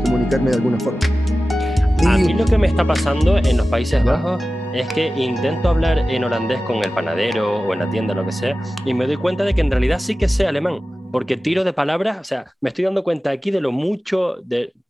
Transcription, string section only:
0.00 3.88 G#3 medium
0.00 3.88 D#4 medium
0.00 1.95 G#4 medium
1.99 3.90 C#5 medium
3.92 11.61 G#3 medium
3.92 11.61 B3 medium
3.92 11.61 F#4 medium
3.92 11.61 A#5 medium

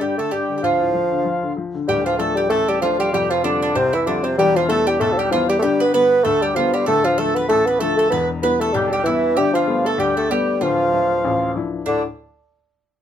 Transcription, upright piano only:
0.01 0.18 G2 medium
0.18 0.31 D3 medium
0.31 0.49 G2 soft
0.50 0.63 D3 medium
0.63 1.84 D2 medium
0.80 0.94 A2 medium
0.94 1.11 F3 soft
1.11 1.25 D3 medium
1.25 1.42 F3 medium
1.43 1.56 D3 medium
1.57 1.74 F3 medium
1.74 1.88 D3 medium
1.88 3.09 D1 medium
1.88 2.19 D2 medium
2.19 2.44 F3 soft
2.19 2.44 A3 soft
2.19 2.45 D4 medium
2.51 2.81 A1 medium
2.82 3.07 F3 soft
2.82 3.07 A3 soft
2.82 3.07 D4 medium
3.13 4.34 F1 medium
3.13 3.43 F2 medium
3.44 3.69 F3 soft
3.44 3.69 G3 soft
3.44 3.69 C4 medium
3.75 4.06 C2 medium
4.06 4.31 F3 medium
4.06 4.32 G3 medium
4.06 4.32 C4 medium
4.38 5.59 E1 medium
4.38 4.68 E2 medium
4.68 4.94 E3 soft
4.68 4.94 G3 soft
4.68 4.94 B3 soft
5.00 5.30 B1 medium
5.31 5.56 E3 medium
5.31 5.56 G3 soft
5.31 5.57 B3 medium
5.63 6.83 G1 medium
5.63 5.93 G2 medium
5.94 6.19 D3 soft
5.94 6.19 G3 soft
5.94 6.19 B3 medium
6.26 6.56 D2 medium
6.56 6.81 D3 medium
6.56 6.81 G3 soft
6.56 6.81 B3 medium
6.88 8.08 D1 medium
6.88 7.18 D2 medium
7.19 7.44 D3 soft
7.19 7.44 F3 soft
7.19 7.44 A3 medium
7.50 7.80 A1 medium
7.81 8.06 D3 medium
7.81 8.06 F3 soft
7.81 8.06 A3 medium
8.12 9.33 E1 medium
8.12 8.42 E2 medium
8.43 8.68 E3 medium
8.43 8.68 G3 soft
8.43 8.69 B3 soft
8.74 9.05 B1 medium
9.05 9.30 E3 soft
9.05 9.31 G3 soft
9.05 9.31 B3 medium
9.36 10.57 G1 medium
9.36 9.67 G2 medium
9.67 9.92 G3 soft
9.67 9.92 A3 soft
9.67 9.93 B3 soft
9.98 10.29 D2 medium
10.30 10.55 G3 soft
10.30 10.55 A3 soft
10.30 10.55 B3 medium
10.61 11.82 D1 medium
10.61 10.91 D2 medium
10.92 11.17 F3 soft
10.92 11.18 D4 soft
10.92 11.18 E5 soft
11.25 11.54 A1 medium
11.56 11.80 F3 soft
11.56 11.81 D4 soft
11.56 11.81 E4 medium
11.87 12.03 D2 soft
11.87 12.04 A2 medium

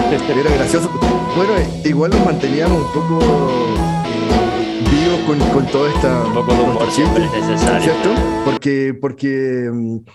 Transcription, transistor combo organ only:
0.00 0.12 G4 medium
0.14 0.31 E4 loud
0.31 0.49 B4 medium
0.46 0.49 F#4 medium
0.51 0.67 G4 medium
0.69 0.86 E4 medium
0.87 1.04 B4 medium
1.02 1.05 A#4 medium
1.07 1.58 B4 loud
2.65 2.68 A#4 medium
2.70 3.75 B4 loud
3.79 4.04 G#4 medium
4.05 4.31 E4 medium
4.32 4.58 F#4 medium
5.74 5.77 A#4 medium
5.80 5.97 B4 medium
5.95 6.14 A4 loud
6.13 6.31 B4 medium
6.28 6.31 A#4 medium
6.32 6.50 B4 loud
6.50 6.69 A4 medium
6.68 6.86 B4 loud
6.83 6.87 A#4 medium
6.88 7.06 B4 loud
7.04 7.23 A4 loud
7.23 7.42 B4 medium
7.42 8.57 E4 medium
7.42 8.57 A4 medium

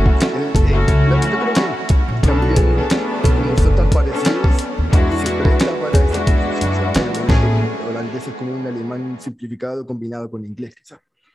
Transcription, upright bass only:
0.55 0.82 F#1 loud
0.88 1.16 C#2 loud
2.08 2.21 A#1 loud
2.23 2.78 B1 loud
3.25 3.52 B1 loud
3.58 3.85 F#1 loud
4.78 4.90 D#2 medium
4.93 5.48 E2 loud
5.94 6.49 E2 loud
6.62 6.89 F#2 loud
6.95 7.23 E3 loud
7.29 7.60 A1 loud

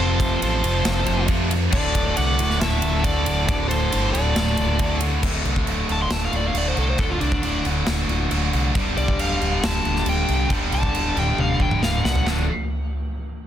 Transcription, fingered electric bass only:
0.00 0.34 F1 loud
0.41 0.60 A1 loud
0.64 0.82 F1 loud
0.85 1.04 F1 medium
1.07 1.26 F1 medium
1.29 1.66 F2 medium
1.73 2.10 D1 loud
2.17 2.35 C2 medium
2.40 2.58 D1 medium
2.62 2.80 D1 medium
2.84 3.02 D1 loud
3.05 3.23 D2 medium
3.27 3.45 D1 medium
3.49 3.86 D1 medium
3.94 4.12 G1 loud
4.15 4.33 D1 loud
4.37 4.55 D1 loud
4.59 4.77 D1 medium
4.80 5.17 D2 medium
5.24 5.38 D1 medium
5.45 5.60 C2 medium
5.67 5.82 D1 medium
5.89 6.04 D1 medium
6.10 6.25 D1 medium
6.33 6.48 D1 medium
6.54 6.69 D1 medium
6.77 6.92 C2 medium
6.99 7.14 D1 medium
7.21 7.36 C2 medium
7.44 7.58 D1 medium
7.65 7.80 D1 medium
7.88 8.02 D1 medium
8.09 8.23 D1 medium
8.32 8.46 D1 medium
8.53 8.68 C2 medium
8.76 8.90 D1 medium
8.97 9.12 C2 medium
9.18 9.33 D1 medium
9.42 9.56 D1 medium
9.63 9.78 D1 medium
9.85 10.00 D1 medium
10.06 10.21 D1 medium
10.29 10.43 C2 medium
10.51 10.65 D1 medium
10.72 10.87 C2 medium
10.95 11.09 D1 medium
11.16 11.31 D1 loud
11.38 11.53 D1 medium
11.60 11.75 D1 medium
11.82 11.97 D1 medium
12.04 12.19 C2 medium
12.26 12.46 D1 medium

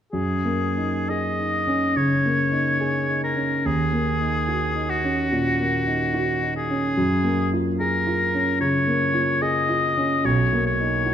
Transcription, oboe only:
0.12 1.11 G#4 soft
1.09 1.98 D#5 soft
1.96 3.23 C#5 soft
3.23 3.68 A#4 soft
3.66 4.92 G#4 soft
4.90 6.56 F#4 soft
6.56 7.50 G#4 soft
7.79 8.57 A#4 soft
8.61 9.43 C#5 soft
9.42 10.27 D#5 soft
10.25 10.66 C#5 soft
10.66 11.13 C#5 soft

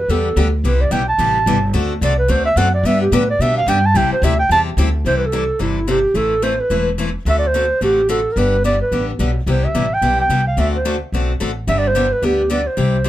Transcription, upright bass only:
0.08 0.35 E2 medium
0.36 0.63 D2 medium
0.64 0.90 C2 medium
0.91 1.18 B1 medium
1.18 1.45 A1 medium
1.46 1.73 G1 medium
1.74 2.01 D2 medium
2.01 2.28 C2 medium
2.29 2.55 D2 medium
2.56 2.83 F#2 medium
2.83 3.11 G2 medium
3.12 3.38 A2 medium
3.39 3.66 B2 medium
3.66 3.93 G2 loud
3.94 4.09 C2 medium
4.10 muted upright bass stroke soft
4.22 4.49 D2 medium
4.49 4.76 E2 medium
4.77 5.04 D2 loud
5.05 5.49 C2 medium
5.60 6.04 G1 medium
6.14 6.59 A1 medium
6.70 7.14 E1 medium
7.25 7.70 D2 medium
7.81 8.25 A1 medium
8.36 8.80 G1 medium
8.91 9.15 A1 medium
9.19 9.43 B1 medium
9.46 9.69 C2 medium
9.74 9.98 A1 medium
10.02 10.25 B1 medium
10.29 10.53 C2 medium
10.57 11.01 D2 medium
11.12 11.36 B1 medium
11.40 11.64 A1 medium
11.67 12.12 G1 medium
12.22 12.66 D2 medium
12.77 13.09 C2 medium

